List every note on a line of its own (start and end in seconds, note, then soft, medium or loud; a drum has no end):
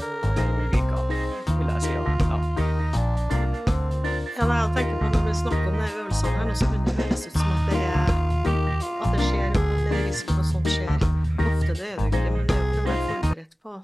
0.02 0.70 A#4 loud
0.23 0.36 G#1 medium
0.23 0.31 G#2 medium
0.23 closed hi-hat soft
0.36 0.71 A#1 medium
0.36 0.59 A#2 medium
0.36 0.56 D#4 medium
0.36 0.49 D#4 medium
0.36 0.56 G#4 medium
0.36 0.49 G#4 medium
0.36 0.57 C5 medium
0.36 0.50 C5 medium
0.36 0.50 D#5 medium
0.36 cross-stick medium
0.36 closed hi-hat medium
0.59 0.66 D#4 soft
0.59 0.64 G#4 soft
0.59 0.66 G#4 medium
0.59 0.64 C5 soft
0.59 0.65 C5 medium
0.59 0.65 D#5 medium
0.73 1.29 C2 medium
0.73 0.96 C3 medium
0.73 1.44 C4 medium
0.73 kick loud
0.73 cross-stick loud
0.73 closed hi-hat medium
0.95 1.01 G#4 soft
0.95 1.01 C5 soft
0.95 closed hi-hat soft
1.09 1.22 D#4 medium
1.09 1.29 D#4 medium
1.09 1.30 G#4 medium
1.09 1.23 G#4 medium
1.09 1.30 C5 medium
1.09 1.23 C5 medium
1.09 1.23 D#5 medium
1.09 open hi-hat medium
1.32 1.39 D#4 soft
1.32 1.39 G#4 soft
1.32 1.39 C5 medium
1.32 1.38 D#5 medium
1.46 2.03 D#2 loud
1.46 1.69 D#3 medium
1.46 2.62 F4 medium
1.46 closed hi-hat medium
1.69 closed hi-hat soft
1.82 2.03 D#4 medium
1.82 1.96 D#4 medium
1.82 1.96 G4 medium
1.82 2.03 G4 medium
1.82 2.03 A#4 medium
1.82 1.96 A#4 medium
1.82 1.96 D#5 medium
1.82 closed hi-hat medium
2.06 2.20 D2 medium
2.06 2.14 D3 medium
2.06 2.13 D#4 soft
2.06 2.12 G4 medium
2.06 2.12 A#4 medium
2.06 2.12 D#5 medium
2.19 2.54 D#2 medium
2.19 2.42 D#3 medium
2.19 kick loud
2.19 cross-stick medium
2.19 closed hi-hat medium
2.42 closed hi-hat soft
2.56 2.92 D#2 medium
2.56 2.79 D#3 medium
2.56 2.77 D#4 medium
2.56 2.69 D#4 medium
2.56 2.70 G4 medium
2.56 2.77 G4 medium
2.56 2.70 A#4 loud
2.56 2.77 A#4 loud
2.56 2.70 D#5 loud
2.56 closed hi-hat medium
2.60 2.99 D#4 medium
2.80 2.86 D#4 soft
2.80 2.86 G4 medium
2.80 2.86 A#4 medium
2.80 2.86 D#5 medium
2.93 3.28 A#1 loud
2.93 3.15 A#2 medium
2.93 closed hi-hat medium
2.98 3.32 D4 medium
3.17 closed hi-hat soft
3.29 3.52 C2 medium
3.29 3.44 C3 medium
3.29 3.42 D4 medium
3.29 3.50 D4 medium
3.29 3.43 F4 medium
3.29 3.51 F4 medium
3.29 3.43 A#4 medium
3.29 3.51 A#4 medium
3.29 3.43 D5 medium
3.29 closed hi-hat medium
3.34 3.73 A#3 medium
3.53 3.60 D4 soft
3.53 3.59 F4 soft
3.53 3.60 F4 soft
3.53 3.59 A#4 soft
3.53 3.60 A#4 medium
3.53 3.59 D5 medium
3.53 closed hi-hat soft
3.67 4.23 D2 medium
3.67 3.90 D3 medium
3.67 kick loud
3.67 cross-stick loud
3.67 closed hi-hat medium
3.71 4.18 C4 medium
3.90 3.96 F4 soft
3.90 3.96 A#4 soft
3.90 closed hi-hat soft
4.03 4.16 D4 medium
4.03 4.24 D4 medium
4.03 4.17 F4 medium
4.03 4.24 F4 medium
4.03 4.17 A#4 loud
4.03 4.24 A#4 medium
4.03 4.17 D5 loud
4.03 open hi-hat medium
4.26 4.33 D4 medium
4.26 4.33 F4 medium
4.26 4.33 A#4 medium
4.26 4.32 D5 medium
4.40 4.97 D#2 loud
4.40 4.64 D#3 medium
4.40 closed hi-hat medium
4.44 5.54 F4 medium
4.63 closed hi-hat soft
4.76 4.90 D#4 medium
4.76 4.97 D#4 medium
4.76 4.97 G4 medium
4.76 4.90 G4 medium
4.76 4.90 A#4 medium
4.76 4.98 A#4 medium
4.76 4.91 D#5 medium
4.76 closed hi-hat medium
5.00 5.13 D2 medium
5.00 5.10 D3 medium
5.00 5.07 D#4 soft
5.00 5.07 G4 medium
5.00 5.07 A#4 medium
5.00 5.06 D#5 medium
5.13 5.48 D#2 medium
5.13 5.37 D#3 medium
5.13 kick loud
5.13 cross-stick loud
5.13 closed hi-hat medium
5.36 closed hi-hat soft
5.50 5.85 D#2 medium
5.50 5.73 D#3 medium
5.50 5.71 D#4 medium
5.50 5.64 D#4 medium
5.50 5.89 D#4 medium
5.50 5.71 G4 medium
5.50 5.64 G4 medium
5.50 5.64 A#4 medium
5.50 5.71 A#4 loud
5.50 5.64 D#5 medium
5.50 closed hi-hat medium
5.73 5.80 D#4 medium
5.73 5.80 G4 medium
5.73 5.80 A#4 medium
5.73 5.80 D#5 medium
5.86 6.95 D#4 medium
5.86 closed hi-hat medium
6.10 6.23 G#1 medium
6.10 6.19 G#2 medium
6.10 closed hi-hat soft
6.23 6.59 A#1 medium
6.23 6.47 A#2 medium
6.23 6.44 D#4 medium
6.23 6.37 D#4 medium
6.23 6.37 G#4 medium
6.23 6.44 G#4 medium
6.23 6.37 C5 medium
6.23 6.44 C5 medium
6.23 6.37 D#5 medium
6.23 closed hi-hat medium
6.46 6.53 D#4 soft
6.46 6.53 G#4 soft
6.46 6.53 C5 soft
6.46 6.53 D#5 medium
6.61 7.17 C2 medium
6.61 6.84 C3 medium
6.61 kick loud
6.61 snare medium
6.83 6.89 G#4 soft
6.83 6.89 C5 soft
6.83 snare medium
6.97 7.10 D#4 medium
6.97 7.18 D#4 medium
6.97 7.11 G#4 medium
6.97 7.18 G#4 medium
6.97 7.11 C5 medium
6.97 7.18 C5 medium
6.97 7.11 D#5 medium
6.97 snare medium
7.11 snare medium
7.20 7.27 D#4 soft
7.20 7.27 G#4 soft
7.20 7.27 C5 medium
7.20 7.27 D#5 medium
7.34 7.90 D#2 loud
7.34 7.57 D#3 medium
7.34 crash loud
7.39 7.71 D#4 medium
7.57 7.63 D#2 medium
7.57 7.63 A#2 medium
7.57 closed hi-hat soft
7.70 7.80 G3 medium
7.70 7.80 A#3 medium
7.70 7.80 D#4 medium
7.70 7.84 D#4 medium
7.70 7.91 D#4 medium
7.70 8.42 F4 loud
7.70 7.84 G4 medium
7.70 7.91 G4 medium
7.70 7.84 A#4 medium
7.70 7.92 A#4 loud
7.70 7.85 D#5 medium
7.70 closed hi-hat medium
7.94 8.07 D2 medium
7.94 8.03 D3 medium
7.94 8.01 D#4 medium
7.94 8.01 G4 medium
7.94 8.01 A#4 medium
7.94 8.00 D#5 medium
8.08 8.42 D#2 loud
8.08 8.30 D#3 medium
8.08 kick loud
8.08 cross-stick loud
8.08 closed hi-hat medium
8.30 8.36 D#2 medium
8.30 8.37 A#2 medium
8.30 closed hi-hat soft
8.44 8.79 D#2 medium
8.44 8.67 D#3 medium
8.44 8.54 G3 medium
8.44 8.54 A#3 medium
8.44 8.57 D#4 medium
8.44 8.65 D#4 medium
8.44 8.54 D#4 medium
8.44 8.58 G4 medium
8.44 8.65 G4 medium
8.44 8.83 G4 loud
8.44 8.58 A#4 medium
8.44 8.65 A#4 loud
8.44 8.58 D#5 medium
8.44 closed hi-hat medium
8.67 8.73 D#2 medium
8.67 8.73 A#2 medium
8.67 8.74 D#4 medium
8.67 8.74 G4 medium
8.67 8.74 A#4 medium
8.67 8.73 D#5 medium
8.80 9.54 F4 loud
8.80 closed hi-hat medium
9.04 9.19 A#1 loud
9.04 9.12 A#2 medium
9.04 9.10 A#2 medium
9.04 closed hi-hat soft
9.17 9.53 C2 medium
9.17 9.40 C3 medium
9.17 9.28 F3 medium
9.17 9.28 A#3 medium
9.17 9.38 D4 medium
9.17 9.31 D4 medium
9.17 9.28 D4 medium
9.17 9.38 F4 medium
9.17 9.31 F4 medium
9.17 9.39 A#4 loud
9.17 9.32 A#4 medium
9.17 9.32 D5 medium
9.17 closed hi-hat medium
9.41 9.47 A#2 medium
9.41 9.48 D4 medium
9.41 9.46 F4 soft
9.41 9.47 F4 medium
9.41 9.46 A#4 soft
9.41 9.47 A#4 medium
9.41 9.47 D5 medium
9.54 10.11 D2 medium
9.54 9.77 D3 medium
9.54 10.11 G#4 loud
9.54 kick loud
9.54 cross-stick loud
9.54 closed hi-hat loud
9.77 9.83 A#2 medium
9.77 9.83 F4 soft
9.77 9.83 A#4 soft
9.77 closed hi-hat soft
9.90 10.00 F3 medium
9.90 10.01 A#3 medium
9.90 10.04 D4 medium
9.90 10.11 D4 medium
9.90 10.01 D4 medium
9.90 10.04 F4 medium
9.90 10.12 F4 medium
9.90 10.12 A#4 loud
9.90 10.05 A#4 loud
9.90 10.05 D5 loud
9.90 open hi-hat medium
10.14 10.20 A#2 medium
10.14 10.21 D4 medium
10.14 10.21 F4 medium
10.14 10.20 A#4 medium
10.14 10.20 D5 medium
10.27 10.85 D#2 loud
10.27 10.50 D#3 medium
10.27 closed hi-hat loud
10.51 10.57 D#2 medium
10.51 10.57 A#2 medium
10.51 closed hi-hat soft
10.64 10.74 G3 medium
10.64 10.74 A#3 medium
10.64 10.85 D#4 medium
10.64 10.78 D#4 medium
10.64 10.75 D#4 medium
10.64 10.85 G4 medium
10.64 10.78 G4 medium
10.64 10.78 A#4 loud
10.64 10.85 A#4 loud
10.64 10.79 D#5 medium
10.64 closed hi-hat medium
10.88 11.02 D2 medium
10.88 10.96 D3 medium
10.88 10.95 D#4 medium
10.88 10.95 G4 medium
10.88 10.94 A#4 medium
10.88 10.94 D#5 medium
11.01 11.36 D#2 medium
11.01 11.23 D#3 medium
11.01 kick loud
11.01 cross-stick loud
11.01 closed hi-hat medium
11.23 11.30 D#2 medium
11.23 11.30 A#2 medium
11.23 closed hi-hat soft
11.38 11.73 D#2 medium
11.38 11.61 D#3 medium
11.38 11.47 G3 medium
11.38 11.48 A#3 medium
11.38 11.58 D#4 medium
11.38 11.51 D#4 medium
11.38 11.48 D#4 medium
11.38 11.59 G4 medium
11.38 11.52 G4 medium
11.38 11.59 A#4 loud
11.38 11.52 A#4 medium
11.38 11.52 D#5 loud
11.38 open hi-hat medium
11.60 11.66 D#2 medium
11.60 11.66 A#2 medium
11.60 11.69 D#4 medium
11.60 11.68 G4 medium
11.60 11.68 A#4 medium
11.60 11.68 D#5 medium
11.60 closed hi-hat soft
11.75 closed hi-hat medium
11.98 12.12 G#1 medium
11.98 12.03 G#2 medium
11.98 12.06 G#2 medium
11.98 12.04 D#3 medium
11.98 closed hi-hat medium
12.12 12.46 A#1 medium
12.12 12.35 A#2 medium
12.12 12.21 G#3 medium
12.12 12.21 C4 medium
12.12 12.32 D#4 medium
12.12 12.25 D#4 medium
12.12 12.22 D#4 medium
12.12 12.32 G#4 medium
12.12 12.25 G#4 medium
12.12 12.25 C5 loud
12.12 12.33 C5 loud
12.12 12.26 D#5 loud
12.12 closed hi-hat medium
12.35 12.40 G#2 medium
12.35 12.41 D#3 medium
12.35 12.41 D#4 medium
12.35 12.40 G#4 soft
12.35 12.41 G#4 medium
12.35 12.40 C5 soft
12.35 12.41 C5 medium
12.35 12.41 D#5 medium
12.49 13.05 C2 medium
12.49 12.72 C3 medium
12.49 12.88 G#4 loud
12.49 kick loud
12.49 cross-stick loud
12.49 closed hi-hat medium
12.71 12.77 G#2 medium
12.71 12.77 D#3 medium
12.71 12.77 G#4 soft
12.71 12.77 C5 soft
12.71 closed hi-hat soft
12.85 12.94 G#3 medium
12.85 12.94 C4 medium
12.85 12.98 D#4 medium
12.85 12.94 D#4 medium
12.85 13.06 D#4 medium
12.85 13.22 F4 medium
12.85 12.98 G#4 loud
12.85 13.06 G#4 medium
12.85 12.98 C5 medium
12.85 13.06 C5 loud
12.85 12.99 D#5 loud
12.85 open hi-hat medium
13.07 13.14 G#2 medium
13.07 13.13 D#3 medium
13.07 13.15 D#4 medium
13.07 13.15 G#4 medium
13.07 13.15 C5 medium
13.07 13.14 D#5 medium
13.07 closed hi-hat soft
13.23 13.33 D#2 loud
13.23 13.33 D#3 medium
13.23 13.33 D#4 loud
13.23 closed hi-hat medium